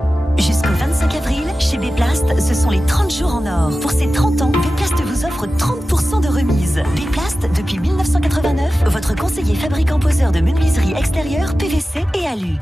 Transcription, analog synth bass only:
0.03 0.23 D2 medium
0.27 0.61 D2 loud
0.64 0.97 D2 medium
1.00 1.11 D2 medium
1.24 1.35 A1 medium
1.61 1.71 D2 medium
1.98 2.18 D2 medium
2.22 2.56 D2 loud
2.59 2.92 D2 medium
2.95 3.06 D2 medium
3.20 3.30 A1 medium
3.56 3.67 D2 medium
3.93 4.13 D2 medium
4.17 4.51 D2 loud
4.54 4.87 D2 medium
4.90 5.01 D2 medium
5.15 5.25 A1 medium
5.51 5.62 D2 medium
5.88 6.09 D2 medium
6.12 6.46 D2 loud
6.49 6.83 D2 medium
6.85 6.96 D2 medium
7.10 7.20 A1 medium
7.47 7.57 D2 medium
7.83 8.04 D2 medium
8.07 8.41 D2 loud
8.44 8.78 D2 medium
8.81 8.91 D2 medium
9.05 9.15 A1 medium
9.42 9.52 D2 medium
9.78 9.99 D2 medium
10.03 10.36 D2 loud
10.39 10.73 D2 medium
10.76 10.86 D2 medium
11.00 11.11 A1 medium
11.37 11.47 D2 medium
11.73 11.79 D2 medium

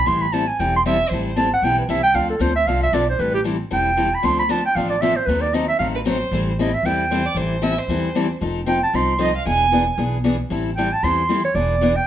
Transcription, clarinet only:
0.07 0.23 C6 loud
0.21 0.35 B5 loud
0.33 0.50 A5 medium
0.48 0.61 G#5 medium
0.60 0.74 G5 medium
0.77 0.82 C6 loud
1.38 1.51 A5 medium
1.54 1.66 F#5 loud
1.64 1.78 G5 loud
1.79 1.91 B4 medium
1.90 2.03 E5 medium
2.03 2.17 G5 loud
2.16 2.29 F5 loud
2.30 2.43 A4 medium
2.41 2.55 C5 medium
2.56 2.68 E5 loud
2.67 2.82 F5 loud
2.83 2.96 E5 medium
2.94 3.09 D5 medium
3.10 3.22 C5 loud
3.20 3.34 B4 medium
3.35 3.41 G4 loud
3.73 4.16 G5 medium
4.14 4.26 B5 loud
4.25 4.39 C6 loud
4.39 4.52 B5 loud
4.51 4.65 A5 medium
4.66 4.77 G5 loud
4.76 4.89 F5 medium
4.90 5.03 D5 medium
5.02 5.18 E5 loud
5.17 5.28 C5 medium
5.26 5.43 B4 medium
5.41 5.56 D5 medium
5.54 5.68 D#5 medium
5.68 5.78 E5 medium
5.79 5.88 F5 medium
6.60 6.76 D#5 medium
6.74 6.87 E5 loud
6.86 7.27 G5 medium
8.68 8.82 G5 medium
8.84 8.97 A5 medium
8.96 9.36 C6 medium
10.77 10.95 G5 medium
10.93 11.05 A5 loud
11.04 11.44 C6 loud
11.45 11.57 C#5 loud
11.55 11.98 D5 medium
11.96 12.06 G5 loud

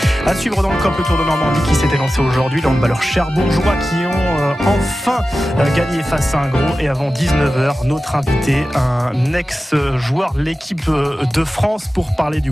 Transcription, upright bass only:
0.20 0.40 E1 medium
0.69 0.90 D2 loud
1.43 1.63 A1 loud
1.67 1.88 D2 loud
2.16 2.37 D2 medium
2.65 2.86 C2 loud
3.38 3.58 G1 loud
3.62 3.83 D2 loud
4.11 4.32 A1 medium
4.60 4.80 G1 loud
5.32 5.53 D2 loud
5.57 5.77 A1 loud
6.06 6.26 E1 medium
6.54 6.72 D2 medium
7.28 7.46 D2 medium
8.27 8.45 A1 medium
8.52 8.72 D2 medium

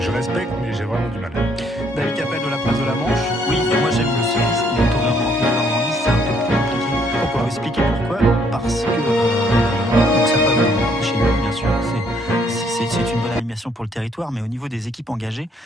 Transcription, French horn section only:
0.00 0.93 A#3 medium
1.78 3.03 C#4 medium
3.06 3.90 F#4 medium
3.92 4.78 F4 loud
4.77 6.49 D#4 loud
6.49 7.78 C#4 medium
8.64 9.89 A#3 loud
9.92 10.78 D#4 loud
10.78 11.64 C#4 medium
12.07 13.32 A#3 medium
13.35 13.40 D#4 loud

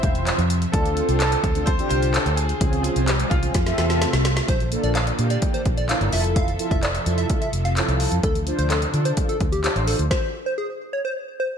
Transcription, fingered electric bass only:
0.03 0.30 E1 loud
0.38 0.65 F2 loud
0.74 1.00 D2 loud
1.09 1.35 C2 medium
1.44 1.79 D2 loud
1.91 2.17 C2 medium
2.26 2.52 D2 medium
2.61 2.87 C#2 loud
2.96 3.22 C2 medium
3.31 3.49 C2 medium
3.55 3.72 F2 loud
3.78 4.05 E2 medium
4.13 4.40 C2 medium
4.49 4.75 A#1 medium
4.84 5.10 A#1 medium
5.19 5.36 A#2 loud
5.66 5.92 A#1 medium
6.01 6.10 G1 medium
6.13 6.56 F1 loud
6.71 6.97 F1 medium
7.06 7.24 F2 loud
7.53 7.80 F1 medium
7.88 8.06 C2 loud
8.12 8.21 F2 medium
8.24 8.50 D2 loud
8.59 8.85 D2 loud
8.94 9.11 D3 loud
9.41 9.67 D2 medium
9.76 9.93 A1 medium
9.99 10.08 D2 medium

